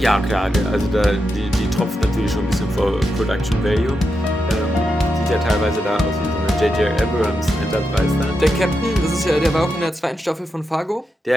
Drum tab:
RD |x-x-x-x-x-x-x-x-|x-x-x-x---------|x-x-x-x-x-x-x-x-|x-x-x-x-x-x-x-x-|
CP |----x-------x---|----x-----------|----x-------x---|----x-------x---|
SD |----o-------o---|----o---oo------|----o-------o---|----o-------o---|
T1 |----------------|-----------o----|----------------|----------------|
T2 |----------------|------------o---|----------------|----------------|
FT |------o------o--|--o---o-------oo|------o------o--|--o---o------o--|
BD |----o---o---o---|o---o---o---o---|o---o---o---o---|o---o---o---o---|

RD |x-x-x-x-x-x-x-x-|
CP |----x-------x---|
SD |----o--o----o---|
T1 |----------------|
T2 |----------------|
FT |------o------o--|
BD |o---o---o---o---|